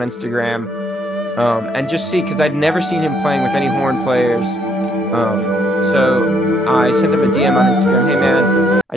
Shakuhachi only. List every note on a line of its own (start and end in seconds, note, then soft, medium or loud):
0.00 0.67 A4 medium
0.66 1.48 D5 loud
1.47 2.27 E5 loud
2.65 3.09 F#5 medium
3.08 4.27 G5 loud
5.06 5.44 B4 medium
5.45 6.29 B4 medium
6.27 7.45 A4 loud
7.43 7.83 F#5 loud
7.84 7.98 A#4 loud
7.98 8.81 B4 loud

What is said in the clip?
Instagram um and just see because I'd never seen him playing with any horn players um so I sent him a DM on Instagram hey man I